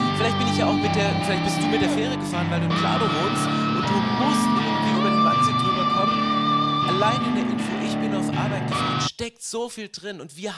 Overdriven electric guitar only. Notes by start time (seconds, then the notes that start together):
0.07 G2 D3
0.83 G2 E3
1.20 G2 E3
1.58 G2 D3
2.33 G2 E3
2.70 G2 E3
3.08 D2 A2
3.83 D2 B2
4.20 D2 B2
4.58 D2 A2
5.32 D2 B2
5.70 D2 B2
6.07 D2 A2
6.83 D2 B2
7.20 D2 B2
7.58 D2 A2
8.33 D2 B2
8.71 D2 B2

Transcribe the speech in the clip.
Vielleicht bin ich ja auch mit der, vielleicht bist du mit der Fähre gefahren, weil du in Klado wohnst und du musst irgendwie über den Wannsee drüber kommen. Allein in der Info, ich bin auf Arbeit gefahren, steckt so viel drin und wir